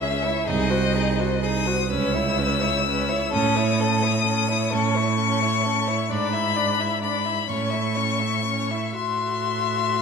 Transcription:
Already playing: C#2 E5
0.00 C#4 G#4
0.23 E4 C#5
0.47 C2 D#4 G#4 D#5
0.70 F#4 C5
0.94 D#4 G#4
1.19 F#4 C5
1.42 D#4 G#4 D#6
1.66 F#4 C5
1.89 C#2 C#4 B4 E6
2.12 E4 C#5
2.38 C#4 B4
2.61 E4 C#5
2.85 C#4 B4
3.09 E4 C#5
3.32 A2 C#4 A4 D#6
3.55 E4 C#5
3.79 C#4 A4
4.02 E4 C#5
4.24 C#4 A4
4.48 E4 C#5
4.71 A2 C#4 A4 C#6
4.94 E4 C#5
5.18 C#4 A4
5.41 E4 C#5
5.63 C#4 A4
5.88 E4 C#5
6.10 G#2 D4 D5 B5
6.33 E4 E5
6.56 D4 D5
6.80 E4 E5
7.02 D4 D5 B5
7.25 E4 E5
7.48 A2 C#4 C#5 C#6
7.70 E4 E5
7.95 C#4 C#5
8.19 E4 E5
8.45 C#4 C#5
8.71 E4 E5
8.95 A2 F#4 E5 C6

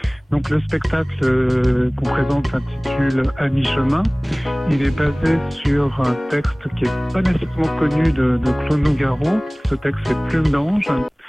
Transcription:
0.04 kick, closed hi-hat
0.31 B1
0.44 G#1, closed hi-hat
0.69 closed hi-hat
0.84 F#1, kick, cross-stick, closed hi-hat
1.23 G#1, closed hi-hat
1.50 closed hi-hat
1.64 C#2, kick, closed hi-hat
2.05 B1 C#4 F4 G#4 C#5, closed hi-hat
2.30 closed hi-hat
2.44 A#1, kick, cross-stick, closed hi-hat
2.71 G#4 C#5
2.84 C#4 F4 G#4 C#5, cross-stick, closed hi-hat
3.10 closed hi-hat
3.24 kick, closed hi-hat
3.52 G#1
3.65 G#1 B3 D#4 G#4 B4, cross-stick, closed hi-hat
3.90 closed hi-hat
4.05 B1, kick
4.31 snare
4.45 B3 D#4 G#4 B4
4.71 snare
4.85 F#1, kick, closed hi-hat
5.25 F#1 A#3 C#4 F#4 A#4, closed hi-hat
5.51 closed hi-hat
5.65 G#1, kick, cross-stick, closed hi-hat
6.05 A#3 C#4 F#4 A#4, cross-stick, closed hi-hat
6.31 closed hi-hat
6.45 kick, closed hi-hat
6.72 A#1
6.85 B1 B3 D#4 F#4 B4, cross-stick, closed hi-hat
7.10 closed hi-hat
7.25 B1, kick, cross-stick, closed hi-hat
7.64 B3 D#4 F#4 B4, closed hi-hat
7.91 B3 D#4 F#4 B4, closed hi-hat
8.05 C#2, kick, closed hi-hat
8.45 C#2 C#4 F4 G#4 C#5, closed hi-hat
8.71 closed hi-hat
8.85 A#1, kick, cross-stick, closed hi-hat
9.24 C#4 F4 G#4 C#5, closed hi-hat
9.50 closed hi-hat
9.65 kick, closed hi-hat
9.92 G#1
10.05 B1 B3 D#4 G#4 B4, cross-stick, closed hi-hat
10.30 G#4 B4, closed hi-hat
10.45 kick, cross-stick, closed hi-hat
10.83 B3 D#4 G#4 B4, closed hi-hat

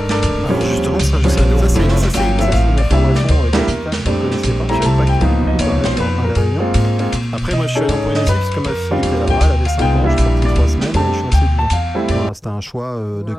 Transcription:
Already playing: G2
0.09 D4 A4 A#4 D5, snare, ride
0.22 F2, hi-hat pedal, ride
0.49 F3 G3 C4 C#4
0.61 D#2, ride
0.99 C#2, hi-hat pedal, ride
1.24 F3 G3 C4 C#4, ride
1.37 A#1, hi-hat pedal, ride
1.75 F1 F3 A3 C4 E4, ride
1.88 snare
2.02 snare
2.14 G1 F#3 A#3 C#4 F4 G5, hi-hat pedal, ride
2.38 F3 A3 C4 E4 E5, ride
2.52 A1 F5, hi-hat pedal, ride
2.77 D5, ride
2.90 C2 G3 A#3 D4 E4 E5, ride
3.15 D5, snare
3.28 D2 C5, ride
3.53 G3 A#3 D4 E4 A#4, snare, ride
3.67 E2, hi-hat pedal
3.92 snare, ride
4.05 F2 G3 A3 C4 D4, ride
4.31 snare
4.43 A#1, hi-hat pedal, ride
4.69 G3 A3 C4 E4 A#5, ride
4.82 C2 A5, hi-hat pedal, ride
5.07 G5, ride
5.21 C#2 F3 A#3 B3 D#4 F5, ride
5.45 D#5, kick
5.59 D#2 C#5, hi-hat pedal, ride
5.72 C#2
5.83 B1 C5, snare, ride
5.97 F2 B4, ride
6.24 A#4
6.35 F#2 G#4, ride
6.60 G#3 A#3 C4 F4
6.74 G#2, hi-hat pedal, ride
6.99 G#3 A#3 C4 F4, ride
7.12 A#2, hi-hat pedal, ride
7.38 ride
7.51 B2 D#5, ride
7.75 C#4 D#4 G#4 A4
7.88 G#2, ride
7.92 C#5
8.14 D#5, snare
8.27 F#2 B4, hi-hat pedal, ride
8.51 ride
8.64 F2 A#4, ride
8.91 G3 C4 D4 F4
9.03 E2, hi-hat pedal, ride
9.27 G5, kick, ride
9.41 D2, hi-hat pedal, ride
9.65 F5, ride
9.79 C2 G#3 B3 D#4 F4 G5, ride
10.04 G3 A#3 D4 E4 E5, kick
10.18 A#1, hi-hat pedal, ride
10.42 D5, ride
10.56 D2, ride
10.81 muted upright bass stroke, snare
10.94 F2 G3 A3 C4 D4 A5, ride
11.32 D2 G5, hi-hat pedal, ride
11.59 A5
11.70 E2 F5, hi-hat pedal, ride
11.95 G3 A3 C4 E4
12.08 F2 D5, ride

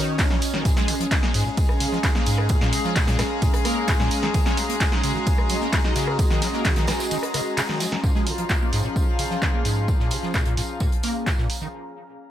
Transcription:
Already playing: D#3 C#4 F#4 C#5 D#5 A#5
0.18 D#4, kick, snare, clap, ride, tambourine
0.30 D#3, snare
0.42 open hi-hat, tambourine
0.54 D#3, snare
0.65 A#2 G#3 G#4, kick, ride, tambourine
0.76 G#3, snare
0.88 C#3, open hi-hat, tambourine
1.00 F3, closed hi-hat
1.09 G#4, kick, snare, clap, ride, tambourine
1.23 A#3, snare
1.29 F5
1.34 G#2 A#5, open hi-hat, tambourine
1.46 A#2
1.57 kick, ride, tambourine
1.69 cross-stick
1.80 C#3, open hi-hat, tambourine
1.92 F3, snare
2.04 D#3, kick, snare, clap, ride, tambourine
2.15 A#3, snare
2.26 G#2, open hi-hat, tambourine
2.38 cross-stick
2.49 A#2, kick, ride, tambourine
2.61 A#2, snare
2.73 C#3, open hi-hat, tambourine
2.84 F3, snare
2.96 A#2, kick, snare, clap, ride, tambourine
3.07 A#2, snare, closed hi-hat
3.19 A#2, cross-stick, snare, open hi-hat, tambourine
3.42 A#2, kick, ride, tambourine
3.54 cross-stick, closed hi-hat
3.65 A#3, cross-stick, open hi-hat, tambourine
3.88 G#2, kick, snare, clap, ride, tambourine
4.00 A#2, snare
4.11 open hi-hat, tambourine
4.23 D#3, snare
4.34 D#3, kick, ride, tambourine
4.43 C#4 F#4, snare
4.57 F#3, open hi-hat, tambourine
4.69 A#3, closed hi-hat
4.80 D#5, kick, snare, clap, ride, tambourine
4.92 D#4, snare
5.04 C#3, open hi-hat, tambourine
5.15 D#3
5.27 kick, ride, tambourine
5.38 cross-stick
5.49 F#3, open hi-hat, tambourine
5.61 A#3, snare
5.73 G#3, kick, snare, clap, ride, tambourine
5.84 D#4, snare
5.96 C#3, snare, open hi-hat, tambourine
6.07 cross-stick
6.19 D#3, kick, ride, tambourine
6.30 D#3, snare
6.42 F#3, snare, open hi-hat, tambourine
6.53 A#3, snare
6.65 D#3, kick, snare, clap, ride, tambourine
6.76 D#3, snare, closed hi-hat
6.87 D#3, cross-stick, snare, open hi-hat, tambourine
7.00 snare, tambourine
7.11 D#3, ride, tambourine
7.23 cross-stick, closed hi-hat
7.34 C#3, cross-stick, open hi-hat, tambourine
7.57 C#3, snare, clap, ride, tambourine
7.69 D#3, snare
7.80 F#3, snare, open hi-hat, tambourine
7.92 D#3, snare
8.03 A#2 F3 C#4 F4, kick, tambourine
8.15 G#3, snare
8.26 C#3 G#4, open hi-hat, tambourine
8.38 F3, closed hi-hat
8.49 kick, snare, clap, tambourine
8.61 A#3
8.71 G#2 F5, open hi-hat, tambourine
8.85 A#2
8.96 kick, tambourine
9.19 C#3, open hi-hat, tambourine
9.31 F3, snare
9.42 D#3, kick, snare, clap, tambourine
9.54 A#3
9.65 G#2, open hi-hat, tambourine
9.88 A#2, kick, tambourine
10.00 A#2, snare
10.11 C#3, open hi-hat, tambourine
10.23 F3, snare
10.34 A#2, kick, snare, clap, tambourine
10.45 A#2, closed hi-hat
10.57 A#2, open hi-hat, tambourine
10.80 A#2, kick, tambourine
10.92 closed hi-hat
11.03 A#3, open hi-hat, tambourine
11.26 G#2, kick, snare, clap, tambourine
11.38 A#2, snare
11.50 open hi-hat, tambourine
11.61 D#3

